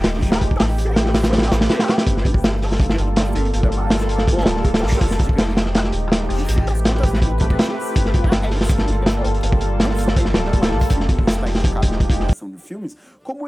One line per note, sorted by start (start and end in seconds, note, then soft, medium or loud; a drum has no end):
0.00 0.21 F3 medium
0.00 0.21 G#3 medium
0.00 0.20 D#4 medium
0.00 0.21 G4 medium
0.00 2.07 G5 medium
0.00 closed hi-hat medium
0.04 0.40 D#1 medium
0.04 snare loud
0.14 snare soft
0.22 kick medium
0.22 closed hi-hat medium
0.32 snare loud
0.32 closed hi-hat medium
0.41 0.58 F1 medium
0.41 kick medium
0.41 closed hi-hat medium
0.51 kick medium
0.59 1.50 A1 medium
0.59 1.49 A3 loud
0.59 1.49 C4 medium
0.59 1.49 G4 medium
0.59 1.49 B4 loud
0.59 snare loud
0.59 closed hi-hat medium
0.69 snare soft
0.78 closed hi-hat medium
0.96 snare loud
0.96 closed hi-hat medium
1.06 snare soft
1.14 snare loud
1.14 closed hi-hat medium
1.24 snare loud
1.24 closed hi-hat medium
1.33 snare medium
1.33 closed hi-hat medium
1.38 snare medium
1.38 closed hi-hat medium
1.42 snare loud
1.42 closed hi-hat medium
1.51 1.68 A1 medium
1.51 snare loud
1.51 closed hi-hat medium
1.61 snare loud
1.61 closed hi-hat medium
1.69 snare loud
1.69 closed hi-hat medium
1.79 snare loud
1.79 closed hi-hat medium
1.88 snare medium
1.88 closed hi-hat medium
1.98 snare loud
1.98 closed hi-hat medium
2.06 2.97 G1 loud
2.06 3.15 G3 medium
2.06 3.15 A#3 medium
2.06 3.15 F4 medium
2.06 3.15 A4 loud
2.06 kick loud
2.06 closed hi-hat medium
2.17 snare soft
2.25 kick medium
2.25 closed hi-hat medium
2.34 kick medium
2.44 snare loud
2.44 closed hi-hat medium
2.53 snare soft
2.62 snare soft
2.62 open hi-hat medium
2.72 snare soft
2.80 kick loud
2.80 closed hi-hat medium
2.89 snare medium
2.98 3.34 G1 medium
2.98 closed hi-hat medium
3.16 snare loud
3.16 closed hi-hat loud
3.35 3.52 G1 medium
3.35 closed hi-hat medium
3.45 closed hi-hat soft
3.54 4.45 G1 medium
3.54 4.44 G3 loud
3.54 4.44 A#3 medium
3.54 4.44 F4 medium
3.54 4.44 A4 loud
3.54 closed hi-hat medium
3.63 kick loud
3.72 closed hi-hat medium
3.90 snare loud
3.90 closed hi-hat medium
4.01 snare soft
4.09 closed hi-hat medium
4.18 snare medium
4.28 kick loud
4.28 closed hi-hat medium
4.38 snare soft
4.46 4.84 D1 medium
4.46 snare loud
4.46 closed hi-hat medium
4.56 snare soft
4.65 kick medium
4.65 closed hi-hat medium
4.74 snare loud
4.74 closed hi-hat medium
4.83 4.91 A1 loud
4.83 snare medium
4.92 kick medium
4.92 closed hi-hat medium
5.01 5.92 F1 loud
5.01 6.09 F3 medium
5.01 6.09 G#3 medium
5.01 6.10 D#4 medium
5.01 6.09 G4 loud
5.01 kick loud
5.01 closed hi-hat loud
5.11 snare soft
5.19 kick loud
5.19 closed hi-hat medium
5.29 kick medium
5.38 snare loud
5.38 closed hi-hat medium
5.48 snare soft
5.57 snare loud
5.57 closed hi-hat medium
5.66 snare medium
5.75 snare loud
5.75 closed hi-hat medium
5.84 snare medium
5.92 6.29 D#1 medium
5.92 closed hi-hat medium
6.12 snare loud
6.12 closed hi-hat loud
6.30 6.47 F1 medium
6.30 closed hi-hat medium
6.39 closed hi-hat soft
6.48 7.39 A1 loud
6.48 7.38 A3 loud
6.48 7.38 C4 medium
6.48 7.38 G4 medium
6.48 7.38 B4 loud
6.48 closed hi-hat loud
6.58 kick loud
6.67 closed hi-hat medium
6.85 snare loud
6.85 closed hi-hat medium
6.95 snare soft
7.03 kick loud
7.03 closed hi-hat medium
7.13 snare medium
7.22 kick medium
7.22 closed hi-hat medium
7.40 7.57 A1 medium
7.40 kick medium
7.40 closed hi-hat medium
7.50 kick medium
7.59 snare loud
7.59 closed hi-hat medium
7.68 snare soft
7.95 8.86 G1 loud
7.95 9.04 G3 medium
7.95 9.04 A#3 medium
7.95 9.04 F4 medium
7.95 9.04 A4 loud
7.95 kick loud
7.95 closed hi-hat medium
8.05 snare soft
8.14 kick medium
8.14 closed hi-hat medium
8.24 kick medium
8.32 snare loud
8.32 closed hi-hat medium
8.42 snare soft
8.51 snare soft
8.51 open hi-hat medium
8.61 snare medium
8.69 kick loud
8.69 closed hi-hat medium
8.78 snare medium
8.88 9.23 G1 medium
8.88 closed hi-hat medium
9.06 snare loud
9.06 closed hi-hat medium
9.24 9.41 G1 medium
9.24 closed hi-hat medium
9.34 closed hi-hat soft
9.43 10.34 G1 loud
9.43 10.33 G3 loud
9.43 10.33 A#3 medium
9.43 10.33 F4 medium
9.43 10.33 A4 loud
9.43 closed hi-hat medium
9.52 kick loud
9.61 closed hi-hat medium
9.80 snare loud
9.80 closed hi-hat medium
9.89 snare soft
9.98 closed hi-hat medium
10.08 snare medium
10.16 kick loud
10.16 closed hi-hat medium
10.25 snare medium
10.34 10.73 D1 medium
10.34 snare loud
10.34 closed hi-hat medium
10.44 snare soft
10.53 kick medium
10.53 closed hi-hat medium
10.63 snare loud
10.63 closed hi-hat medium
10.71 10.80 A1 loud
10.71 snare soft
10.81 kick medium
10.81 closed hi-hat medium
10.90 11.81 F1 loud
10.90 11.98 F3 medium
10.90 11.98 G#3 medium
10.90 11.98 D#4 medium
10.90 11.98 G4 loud
10.90 kick loud
10.90 closed hi-hat loud
11.00 snare soft
11.09 kick loud
11.09 closed hi-hat medium
11.19 kick medium
11.27 snare loud
11.27 closed hi-hat medium
11.36 snare soft
11.45 snare soft
11.45 open hi-hat medium
11.55 snare medium
11.64 kick loud
11.64 closed hi-hat medium
11.82 12.18 D#1 medium
11.82 kick loud
11.82 closed hi-hat medium
11.91 snare soft
12.00 kick medium
12.00 closed hi-hat medium
12.10 kick loud
12.10 closed hi-hat medium
12.19 12.33 F1 medium
12.19 snare soft
12.29 kick medium
12.29 closed hi-hat medium